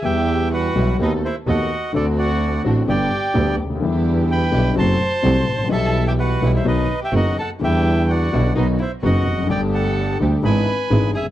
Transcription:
0.02 E2 E3 G3 B3 E4 G4 E5 G5
0.53 F#4 B4 F#5
0.76 B1 B2 E3 G3 B3 E4 F#4
0.99 D#2 D#3 A3 B3 D#4 F#4 A4 B4 D#5
1.25 E4 C5 E5
1.47 D#2 D#3 A3 B3 D#4 F#4 A4 D#5 F#5
1.93 D2 D3 A3 C4 D4 F#4 A4 D5
2.18 F#4 D5 F#5
2.64 A1 A2 D3 A3 C4 D4 F#4
2.87 G1 G2 D3 G3 B3 D4 G4 D5 G5
3.34 D2 D3 G3 B3 D4 G4
3.59 D2
3.64 C#2
3.70 D2
3.75 D#2
3.80 E2 D3 E3 G3 B3 D4 E4 G4
3.84 E4
4.31 B4 G5 B5
4.52 B1 B2 D3 G3 B3 D4 E4 G4
4.75 F#1 F#2 C3 F#3 A3 C4 F#4 C5 A5
4.80 C6
5.23 C2 C3 F#3 A3 C4 F#4
5.47 A1
5.52 G#1
5.58 A1
5.64 A#1 E3
5.69 B1 B2 G3 B3 E4 G4 E5 A5
5.73 A4
6.07 G4 E5 G5
6.19 F#4 B4 F#5
6.41 B1 B2 E3 G3 B3 E4 G4
6.54 E4 C5 E5
6.65 B1 B2 D#3 F#3 B3 D#4 F#4 B4 D#5
7.02 G4 E5 G5
7.13 F#1 F#2 D#3 F#3 B3 D#4 F#4 D#5 F#5
7.39 A4 F#5 A5
7.59 E2 D3 E3 G3 B3 D4 E4 G4
7.64 E5 G5
8.09 F#4 D5 F#5
8.32 B1 B2 D3 G3 B3 D4 E4
8.55 B1 B2 D#3 F#3 B3 D#4 F#4 B4 D#5
8.79 E4 C5 E5
9.02 F#1 F#2 D#3 F#3 B3 D#4 F#4 D#5 F#5
9.26 F1
9.32 E2
9.39 F2
9.43 F#2 D3
9.49 G1 G2 G3 A3 D4 G4 D5 G5
9.74 A4 F#5 A5
10.20 D2 D3 G3 A3 D4 G4
10.43 G#1 G#2 E3 G#3 B3 D4 E4 G#4 B4 G#5 B5
10.90 G#1 G#2 E3 G#3 B3 D4 E4 G#4
11.13 G1 G#4 E5 G#5
11.20 F#1
11.26 G1

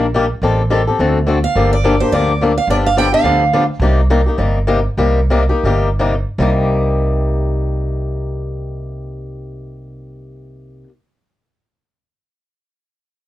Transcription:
Already playing: A#1
0.14 D#3 G3 A#3 D4 G4
0.42 A1 D#3 G3 C4 G4 A4
0.70 D#3 G3 C4 G4 A4
0.87 C4 G4 A4
0.99 D2 D3 A3 C4 F#4 A4
1.27 D3 A3 C4 F#4 A4
1.44 F5
1.55 G1 D3 F3 A#3 D4 G4
1.73 D5
1.84 D3 F3 A#3 D4 G4
2.00 A#3 D4 G4 C5
2.12 D2 D3 F3 A#3 D4 G4 D5
2.41 D3 F3 A#3 D4 G4
2.57 F5
2.67 G1 D3 F3 B3 D4 G4 D5
2.86 F5
2.97 D3 F3 B3 D4 G4 G5
3.12 B3 D4 G4 F5
3.23 D2 D3 F3 B3 D4 G4
3.54 D3 F3 B3 D4 G4
3.80 C2 C3 G3 A#3 D#4 G4
4.10 C3 G3 A#3 D#4 G4
4.26 A#3 D#4 G4
4.38 G1 C3 G3 A#3 D#4 G4
4.67 C3 G3 A#3 D#4 G4
4.97 C2 C3 G3 A#3 D#4 G4
5.30 C3 G3 A#3 D#4 G4
5.49 A#3 D#4 G4
5.63 G1 C3 G3 A#3 D#4 G4
5.99 C3 G3 A#3 D#4 G4
6.38 C2 C3 G3 A#3 D#4 G4

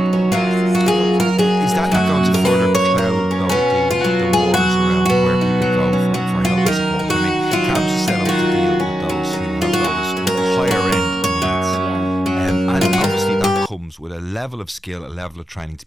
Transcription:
Already playing: B2 F#3 C#4 D#4
0.13 C#4
0.32 F#2 F#3 A#3 F4
0.75 F#4
0.86 F#3 G#4
1.20 A#4
1.38 F#3 G#4
1.71 A#3
1.92 F#2 F#4
2.34 A#4
2.45 A#3 B4
2.75 C#5
2.98 A#3 A#4
3.31 C#4
3.49 B2 C#4
3.91 F4
4.01 F#3 F#4
4.33 G#4
4.54 F#3 F#4
5.06 B2 F#4
5.41 D#4
5.62 F#3
5.93 C#4
6.14 F#3
6.45 F4
6.58 F#4
6.66 D#3 A#4
6.99 D#4
7.10 F#4
7.51 F#3 F4
7.75 D#4
8.08 F4
8.25 D#3 F#4
8.80 C#4
9.09 F#3
9.33 D#4
9.62 F4
9.73 F#4
9.84 F#2
10.17 C#4
10.27 A#4
10.37 C#4
10.67 A#3 F#4
10.92 A#4
11.24 C#5
11.42 F#2
11.73 C#4
12.26 F#3
12.48 A#4
12.81 D#4 F4
12.93 F#4
13.01 G2 A#4
13.44 G4
13.56 C#4

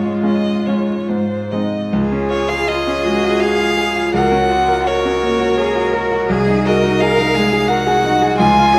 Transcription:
Already playing: G#2 G#3 C#4 F4 C#5
0.23 G#3 C#4 F4 D#5
0.67 G#3 C#4 F4 C#5
1.09 G#2 C5
1.51 G#3 C4 D#4 D#5
1.92 C#2 F4 G#4
2.12 C#4
2.30 F4 C#5
2.49 G#4 F5
2.67 F4 G#4 D#5
2.87 C#4
3.05 G#3 F#4
3.23 F4
3.40 F#4 G#4 F5
3.60 F4
3.77 G#4
3.96 F4
4.14 C#2 F#4 A#4 F#5
4.31 C#4
4.50 F4 F#4
4.68 A#4
4.87 F#4 A#4 C#5
5.05 C#4
5.23 A#3
5.40 F#4
5.58 G#4 A#4
5.75 F#4
5.93 F#4 A#4
6.12 F#4
6.29 C2 G#4
6.47 D#4
6.65 F#4 G#4 A#4 D#5
6.83 D#4
6.99 G#4 A#4 F5
7.18 D#4
7.34 G#3 G#4
7.53 G#4
7.68 F#4 A#4 F#5
7.87 G#4
8.04 D#4
8.22 G#4
8.37 C#2 F4 G#5
8.57 F4
8.73 G#4 C#5

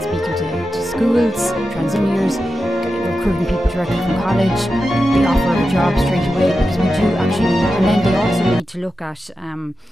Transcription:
Already playing: C5 F#5
0.00 G#4
0.06 C4
0.10 F2 A4 C5 A5
0.23 A#4
0.31 F2 A4 C5 F5
0.52 F2 F4 A4 C5 A5
0.63 A4
0.72 F2 A4 C5 F5
0.85 A#4
0.93 F2 C4 A4 C5 A5
1.05 C#4
1.14 F2 D#4 A4 C5 F5
1.32 C#2 A#3 F4 A#5
1.37 C#5
1.46 F#4
1.56 C#2 F4 A#4 F5
1.77 C#2 C#4 F4 C#5 A#5
1.89 D#4
1.97 C#2 A#4 F5
2.09 F4
2.16 D#2 A#3 C#4 D#4 F#4 A#4 D#5
2.30 C4
2.39 D#2 A#3 F#4 A#4 F#5
2.56 A#3 C#4
2.61 F2 F4 C#5 A#5
2.82 F2 A#4 F5
3.03 F2 F4 C#5 A#5
3.24 F2 A#4 F5
3.40 A3 C4
3.45 F2 F4 C5 A5
3.66 F2 A4 F5
3.85 A#1 A#2 F3 A#3 C#4 F5
3.89 F4
3.98 F#3 F#5
4.08 A#1 A#2 C#4 F4
4.19 G#3 G#5
4.28 A#1 A#2 A#3 C#4 F4 A#5
4.39 F#3 F#5
4.49 A#1 A#2 G#3 C#4 F4 G#5
4.69 A#1 A#2 A#3 C#4 F4 A#5
4.81 C4 C6
4.90 A#1 A#2 C#4 F4 C#6
5.10 C#2 C#3 A#3 F4
5.23 C4 C6
5.32 C#2 C#3 A#3 F4 A#5
5.52 C#2 C#3 G#3 A#3 F4 G#5
5.65 F#3 F#5
5.73 C#2 C#3 G#3 A#3 F4 G#5
5.94 C#2 C#3 A#3 F4 A#5
6.07 F#3 F#5
6.16 C#2 C#3 F3 A#3 F4 F5
6.33 A#3 F#4
6.37 F#1 F#2 C#3 A#3 C#5
6.48 D#3 D#5
6.58 F#1 F#2 A#3 F#4
6.69 F3 F5
6.77 F#1 F#2 F#3 A#3 F#4 F#5
6.88 D#3 D#5
6.99 F#1 F#2 F3 A#3 F#4 F5
7.19 F#1 F#2 F#3 A#3 F#4 F#5
7.29 G#3 G#5
7.39 F#1 F#2 A#3 A#5
7.44 F#4
7.57 A#1 A#3 C#4 F#4
7.62 A#2 F#4
7.70 G#3 G#5
7.80 A#1 A#2 F#3 C#4 F#5
7.85 F#4
8.02 A#1 A#2 F3 C#4 F#4 F5
8.12 D#3 D#5
8.22 A#1 A#2 F3 C#4 F#4 F5
8.43 A#1 A#2 F#3 C#4 F#4 F#5
8.54 D#3 D#5

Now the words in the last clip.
speaking to to schools, g- recruiting people directly from college, the offer of a job straight away, because we do actually need, and then they also need to look at, um,